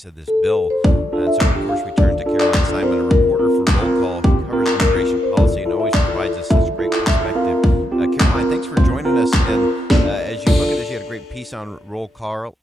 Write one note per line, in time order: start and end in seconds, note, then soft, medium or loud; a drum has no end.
0.28 0.71 A4 medium
0.70 0.77 C5 medium
0.84 0.97 D4 medium
0.84 0.97 F4 medium
0.84 0.98 A4 medium
0.84 1.28 D5 medium
0.84 kick loud
1.12 1.32 D4 medium
1.12 1.32 F4 medium
1.12 1.32 A4 medium
1.27 1.66 E5 loud
1.41 kick loud
1.41 clap medium
1.55 1.75 D4 medium
1.55 1.75 F4 medium
1.55 1.75 G4 medium
1.69 1.98 F5 loud
1.97 2.11 D4 medium
1.97 2.11 F4 medium
1.97 2.11 A4 medium
1.97 2.37 D5 loud
1.97 kick loud
2.26 2.46 D4 medium
2.26 2.46 F4 medium
2.26 2.46 A4 medium
2.40 2.84 D5 medium
2.40 clap medium
2.54 kick loud
2.54 clap loud
2.68 2.82 D4 medium
2.68 2.81 F4 medium
2.68 2.83 A4 medium
2.82 3.28 C4 medium
2.82 3.28 F4 medium
2.82 3.28 A#4 medium
2.82 3.12 C5 medium
3.11 4.77 A#4 medium
3.11 kick loud
3.39 3.59 C4 medium
3.39 3.59 F4 medium
3.39 3.59 A#4 medium
3.67 kick loud
3.67 clap loud
3.81 4.01 C4 medium
3.81 4.01 F4 medium
3.81 4.01 A#4 loud
4.24 4.37 C4 medium
4.24 4.37 F4 medium
4.24 4.37 G4 loud
4.24 kick loud
4.52 4.72 C4 medium
4.52 4.72 F4 medium
4.52 4.72 A#4 loud
4.66 clap medium
4.80 5.24 A#4 medium
4.80 kick loud
4.80 clap loud
4.95 5.14 C4 medium
4.95 5.15 F4 medium
4.95 5.15 A#4 medium
5.23 5.29 C5 medium
5.37 5.50 E4 medium
5.37 5.50 F4 medium
5.37 5.50 A4 medium
5.37 5.81 D5 medium
5.37 kick loud
5.65 5.85 E4 medium
5.65 5.85 F4 medium
5.65 5.85 A4 medium
5.80 5.94 E5 medium
5.94 6.52 D5 medium
5.94 kick loud
5.94 clap loud
6.08 6.28 E4 medium
6.08 6.28 F4 medium
6.08 6.28 A4 medium
6.50 6.63 E4 medium
6.50 6.63 F4 medium
6.50 6.64 A4 medium
6.50 7.06 E5 loud
6.50 kick loud
6.78 6.98 E4 medium
6.78 6.98 F4 medium
6.78 6.99 A4 medium
6.93 clap medium
7.07 7.36 E5 medium
7.07 kick loud
7.07 clap loud
7.21 7.35 E4 medium
7.21 7.34 F4 medium
7.21 7.35 A4 medium
7.35 7.80 C4 medium
7.35 7.81 F4 medium
7.35 7.81 A#4 medium
7.35 9.29 F5 medium
7.64 kick loud
7.91 8.11 C4 medium
7.91 8.12 F4 medium
7.91 8.12 G4 medium
8.20 kick loud
8.20 clap medium
8.34 8.54 C4 medium
8.34 8.54 F4 medium
8.34 8.54 A#4 loud
8.76 8.90 C4 medium
8.76 8.90 F4 medium
8.76 8.90 C5 loud
8.76 kick loud
9.05 9.25 C4 medium
9.05 9.25 F4 medium
9.05 9.25 A#4 medium
9.33 kick loud
9.33 clap loud
9.47 9.67 C4 medium
9.47 9.67 F4 medium
9.47 9.67 A#4 loud
9.90 10.06 D4 medium
9.90 10.06 F4 medium
9.90 10.06 A4 medium
9.90 10.06 D5 medium
9.90 kick loud
9.90 snare medium
10.46 10.73 D4 medium
10.46 10.73 F4 medium
10.46 10.73 A4 medium
10.46 10.73 D5 medium
10.46 kick loud
10.46 crash medium